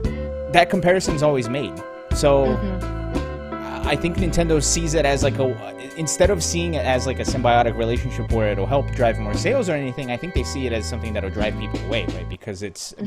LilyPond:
<<
  \new Staff \with { instrumentName = "Clean electric guitar" } { \time 12/8 \key a \mixolydian \tempo 4. = 58 c''4 r1 r4 | r1. | r1. | }
  \new Staff \with { instrumentName = "Upright piano" } { \time 12/8 \key a \mixolydian r4. <b' c''>8 e'8 c''8 e'8 <b' c''>8 e'8 <b' c''>8 e'8 <g e'>8~ | <g e'>2~ <g e'>8 r2. r8 | r1. | }
  \new Staff \with { instrumentName = "Tonewheel organ" } { \time 12/8 \key a \mixolydian <e' fis' c''>1. | <cis' g' b'>1. | <g' b' cis''>1. | }
  \new Staff \with { instrumentName = "Clean electric guitar" } { \time 12/8 \key a \mixolydian <d a c' fis'>8 r4 <d a c' fis'>8 r2 r8 <d a c' fis'>8 r4 | <a, g cis' e'>8 r4 <a, g cis' e'>8 r2 r8 <a, g cis' e'>8 r4 | r4. <a, g cis' e'>8 r2 r8 <a, g cis' e'>8 r4 | }
  \new Staff \with { instrumentName = "Upright bass" } { \clef bass \time 12/8 \key a \mixolydian d,4. d8 r4 a,,4. d,4. | a,,4. a,8 r4 e,4. a,,4. | a,,4. a,8 r4 e,4. a,,4. | }
  \new DrumStaff \with { instrumentName = "Drums" } \drummode { \time 12/8 <hh bd>4 hh8 <hh sn>4 hh8 <hh bd>4 <hh sn>8 <hh sn>4 <hh bd>8 | <hh bd>4 hh8 <hh sn>4 hh8 <hh bd>4 hh8 <hh sn>4 <hh bd>8 | <hh bd>4 hh8 <hh sn>4 hh8 <hh bd>4 hh8 sn8 sn16 sn16 sn8 | }
>>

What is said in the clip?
that comparison's always made. So. I I think Nintendo sees it as like a instead of seeing it as like a symbiotic relationship where it'll help drive more sales or anything. I think they see it as something that'll drive people away, right? Because it's mm-hmm.